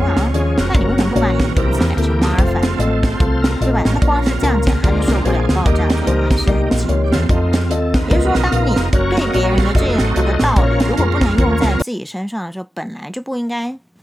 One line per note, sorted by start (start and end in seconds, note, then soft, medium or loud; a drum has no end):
0.00 0.13 F2 medium
0.00 0.70 F3 medium
0.00 0.19 G#3 medium
0.00 0.54 G#3 medium
0.00 0.19 C#4 medium
0.00 0.58 C#4 medium
0.00 0.18 F4 medium
0.00 0.19 F4 medium
0.00 0.19 C#5 medium
0.16 0.31 C#2 medium
0.16 0.25 A#4 medium
0.16 snare loud
0.16 closed hi-hat medium
0.33 0.54 D#2 medium
0.33 0.60 G#3 medium
0.33 0.60 C#4 medium
0.33 0.60 F4 medium
0.33 0.59 G#4 medium
0.33 0.60 C#5 medium
0.33 closed hi-hat medium
0.58 0.72 F1 medium
0.58 0.74 C#4 medium
0.58 1.53 F#4 medium
0.58 1.52 A#4 medium
0.58 snare medium
0.58 closed hi-hat medium
0.74 1.09 F#1 medium
0.74 1.52 F#3 soft
0.74 1.01 A#3 medium
0.74 1.53 A#3 soft
0.74 1.01 C#4 medium
0.74 1.53 C#4 medium
0.74 1.01 F#4 medium
0.74 1.01 C#5 medium
0.74 kick loud
0.74 closed hi-hat medium
0.98 snare loud
0.98 closed hi-hat medium
1.15 1.50 A#1 medium
1.15 1.42 A#3 medium
1.15 1.42 C#4 medium
1.15 1.42 F#4 medium
1.15 1.42 C#5 medium
1.15 closed hi-hat medium
1.40 kick medium
1.40 snare loud
1.40 closed hi-hat medium
1.56 1.77 C2 medium
1.56 2.18 C3 medium
1.56 1.86 E3 medium
1.56 1.83 A#3 medium
1.56 1.86 A#3 soft
1.56 1.87 D4 medium
1.56 1.83 E4 medium
1.56 1.97 E4 medium
1.56 1.83 G4 medium
1.56 1.96 G4 medium
1.56 1.98 A#4 medium
1.56 1.83 C5 medium
1.56 kick loud
1.56 closed hi-hat medium
1.81 1.95 E2 medium
1.81 snare loud
1.81 closed hi-hat medium
1.97 2.32 D2 loud
1.97 2.24 A#3 medium
1.97 2.36 A#3 soft
1.97 2.24 E4 medium
1.97 2.36 E4 medium
1.97 2.39 G4 medium
1.97 2.24 G4 medium
1.97 2.24 A4 medium
1.97 closed hi-hat medium
2.22 snare medium
2.22 closed hi-hat medium
2.36 2.73 F1 medium
2.36 2.99 F3 medium
2.36 3.16 A3 medium
2.36 2.65 A3 medium
2.36 3.00 C4 medium
2.36 2.65 C4 medium
2.36 2.80 F4 medium
2.36 2.65 F4 medium
2.36 2.65 C5 medium
2.36 kick medium
2.36 closed hi-hat medium
2.63 snare loud
2.63 closed hi-hat medium
2.79 3.14 A1 medium
2.79 3.06 A3 medium
2.79 3.06 C4 medium
2.79 3.06 F4 medium
2.79 3.03 A4 medium
2.79 3.06 D#5 medium
2.79 closed hi-hat medium
3.03 3.82 F4 medium
3.03 3.59 A4 medium
3.03 3.41 C5 medium
3.03 kick medium
3.03 snare loud
3.03 closed hi-hat medium
3.20 3.55 C2 medium
3.20 3.46 A3 medium
3.20 3.47 C4 medium
3.20 3.47 F4 medium
3.20 3.47 A4 medium
3.20 kick loud
3.20 closed hi-hat medium
3.42 3.61 A#4 medium
3.42 snare loud
3.42 closed hi-hat medium
3.60 3.81 A#1 medium
3.60 3.87 A3 medium
3.60 3.87 C4 medium
3.60 3.88 F4 medium
3.60 3.71 A4 medium
3.60 3.88 D#5 medium
3.60 closed hi-hat medium
3.84 4.00 A1 medium
3.84 4.02 C#4 medium
3.84 4.80 F4 medium
3.84 4.79 A#4 loud
3.84 snare medium
3.84 closed hi-hat medium
4.02 4.37 A#1 medium
4.02 4.63 A#2 medium
4.02 4.64 F3 soft
4.02 4.28 A#3 medium
4.02 4.64 A#3 soft
4.02 4.28 C#4 medium
4.02 4.64 C#4 soft
4.02 4.28 F4 medium
4.02 4.29 C#5 medium
4.02 kick loud
4.02 closed hi-hat medium
4.26 snare loud
4.26 closed hi-hat medium
4.42 4.78 C#2 medium
4.42 4.69 A#3 medium
4.42 4.69 C#4 medium
4.42 4.69 F4 medium
4.42 4.69 A#4 medium
4.42 closed hi-hat medium
4.67 kick medium
4.67 snare medium
4.67 closed hi-hat medium
4.82 5.05 D2 medium
4.82 5.45 D3 medium
4.82 5.45 G#3 soft
4.82 5.10 A#3 medium
4.82 5.45 C4 soft
4.82 5.46 D4 medium
4.82 5.10 F4 medium
4.82 5.25 F4 medium
4.82 5.10 G#4 medium
4.82 5.25 A#4 medium
4.82 5.11 D5 medium
4.82 kick loud
4.82 closed hi-hat medium
5.08 5.22 C2 medium
5.08 snare loud
5.08 closed hi-hat medium
5.24 5.45 A#1 medium
5.24 5.51 A#3 medium
5.24 5.51 F4 medium
5.24 5.64 F4 medium
5.24 5.67 G#4 medium
5.24 5.52 G#4 medium
5.24 5.52 C5 medium
5.24 closed hi-hat medium
5.49 5.63 D2 medium
5.49 snare medium
5.49 closed hi-hat medium
5.65 6.01 D#2 loud
5.65 6.27 D#3 medium
5.65 6.28 G3 soft
5.65 5.92 A#3 medium
5.65 6.31 A#3 medium
5.65 5.92 D#4 medium
5.65 6.31 D#4 medium
5.65 6.08 G4 medium
5.65 5.92 G4 medium
5.65 5.93 D#5 medium
5.65 kick medium
5.65 closed hi-hat medium
5.90 snare loud
5.90 closed hi-hat medium
6.05 6.42 C#2 medium
6.05 6.33 A#3 medium
6.05 6.33 D#4 medium
6.05 6.33 G4 medium
6.05 6.28 A#4 medium
6.05 6.33 C5 medium
6.05 closed hi-hat medium
6.31 6.46 A#3 medium
6.31 6.47 D#4 medium
6.31 6.69 G4 medium
6.31 kick medium
6.31 snare loud
6.31 closed hi-hat medium
6.47 6.68 C2 medium
6.47 6.69 G3 soft
6.47 6.69 A#3 soft
6.47 6.74 A#3 medium
6.47 6.74 D#4 medium
6.47 6.70 D#4 soft
6.47 6.74 G4 medium
6.47 6.74 D#5 medium
6.47 kick loud
6.47 closed hi-hat medium
6.70 6.86 A#1 medium
6.70 6.85 F4 medium
6.70 snare medium
6.70 closed hi-hat medium
6.86 7.14 C#2 medium
6.86 7.15 A#3 medium
6.86 7.15 D#4 medium
6.86 7.02 F4 medium
6.86 7.15 G4 medium
6.86 7.15 C#5 medium
6.86 closed hi-hat medium
7.04 7.13 G4 medium
7.12 7.27 E2 medium
7.12 7.28 A3 medium
7.12 7.28 C4 medium
7.12 7.72 F4 loud
7.12 snare medium
7.12 closed hi-hat medium
7.29 7.70 F2 loud
7.29 7.59 A3 soft
7.29 7.59 C4 soft
7.29 7.56 C4 medium
7.29 7.59 D#4 medium
7.29 7.56 F4 medium
7.29 7.56 A4 medium
7.29 7.56 D#5 medium
7.29 kick medium
7.29 closed hi-hat medium
7.53 snare loud
7.53 closed hi-hat medium
7.69 8.05 D#2 medium
7.69 7.97 C4 medium
7.69 7.97 F4 medium
7.69 7.95 A4 medium
7.69 7.97 A4 medium
7.69 7.97 D#5 medium
7.69 closed hi-hat medium
7.94 8.12 D#4 medium
7.94 8.35 F4 medium
7.94 8.37 B4 medium
7.94 kick medium
7.94 snare medium
7.94 closed hi-hat medium
8.11 8.32 C#2 loud
8.11 8.73 C#3 medium
8.11 8.41 F3 soft
8.11 8.41 A#3 soft
8.11 8.38 B3 medium
8.11 8.41 B3 soft
8.11 8.35 D#4 medium
8.11 8.38 F4 medium
8.11 8.38 A#4 medium
8.11 8.38 D#5 medium
8.11 kick loud
8.11 closed hi-hat medium
8.35 8.50 B1 medium
8.35 8.90 D#4 medium
8.35 8.90 F4 medium
8.35 8.89 A#4 medium
8.35 snare medium
8.35 closed hi-hat medium
8.52 8.73 A#1 medium
8.52 8.78 B3 medium
8.52 8.79 F4 soft
8.52 8.79 A#4 medium
8.52 8.79 F5 medium
8.52 closed hi-hat medium
8.76 8.91 F1 medium
8.76 snare medium
8.76 closed hi-hat medium
8.93 9.28 F#1 medium
8.93 9.71 F#3 soft
8.93 9.19 A#3 medium
8.93 9.72 A#3 soft
8.93 9.19 C#4 medium
8.93 9.72 C#4 medium
8.93 9.20 F#4 medium
8.93 9.17 F#4 medium
8.93 9.17 A#4 medium
8.93 9.20 C#5 medium
8.93 9.16 C#5 medium
8.93 kick medium
8.93 closed hi-hat medium
9.17 9.71 F#4 medium
9.17 9.72 A#4 medium
9.17 9.60 D#5 loud
9.17 snare loud
9.17 closed hi-hat medium
9.34 9.69 A#1 medium
9.34 9.61 A#3 medium
9.34 9.61 C#4 medium
9.34 9.61 F#4 medium
9.34 9.61 C#5 medium
9.34 closed hi-hat medium
9.58 10.00 A4 medium
9.58 10.37 C5 medium
9.58 10.01 F5 loud
9.58 kick medium
9.58 snare medium
9.58 closed hi-hat medium
9.75 9.96 F1 medium
9.75 10.38 F#3 soft
9.75 10.01 A3 medium
9.75 10.38 A3 soft
9.75 10.38 D#4 medium
9.75 10.01 F4 medium
9.75 10.02 F#4 medium
9.75 10.02 D#5 medium
9.75 kick medium
9.75 closed hi-hat medium
9.98 10.14 A1 medium
9.98 10.54 F#4 medium
9.98 10.54 A4 medium
9.98 10.42 D#5 medium
9.98 snare medium
9.98 closed hi-hat medium
10.16 10.37 C2 medium
10.16 10.42 A3 medium
10.16 10.42 F4 medium
10.16 10.43 F#4 medium
10.16 10.43 D#5 medium
10.16 closed hi-hat medium
10.39 10.55 A1 medium
10.39 10.56 C5 medium
10.39 snare medium
10.39 closed hi-hat medium
10.56 10.91 A#1 medium
10.56 11.18 A#2 soft
10.56 11.82 F3 soft
10.56 10.83 A#3 medium
10.56 11.82 A#3 soft
10.56 10.83 C#4 medium
10.56 11.82 C#4 medium
10.56 10.84 F4 medium
10.56 11.35 F4 medium
10.56 11.35 A#4 medium
10.56 10.80 C#5 medium
10.56 10.84 C#5 medium
10.56 kick loud
10.56 closed hi-hat medium
10.80 10.97 F5 medium
10.80 snare loud
10.80 closed hi-hat medium
10.97 11.33 F2 medium
10.97 11.24 A#3 medium
10.97 11.24 C#4 medium
10.97 11.24 F4 medium
10.97 11.24 G#4 medium
10.97 11.23 F5 medium
10.97 closed hi-hat medium
11.21 11.30 D#5 medium
11.21 kick medium
11.21 snare loud
11.21 closed hi-hat medium
11.38 11.59 D#2 medium
11.38 11.65 A#3 medium
11.38 11.65 C#4 medium
11.38 11.65 F4 medium
11.38 11.82 F4 medium
11.38 11.65 A#4 medium
11.38 11.82 A#4 medium
11.38 11.77 C#5 medium
11.38 kick medium
11.38 closed hi-hat medium
11.62 11.77 C#2 medium
11.62 snare loud
11.62 closed hi-hat medium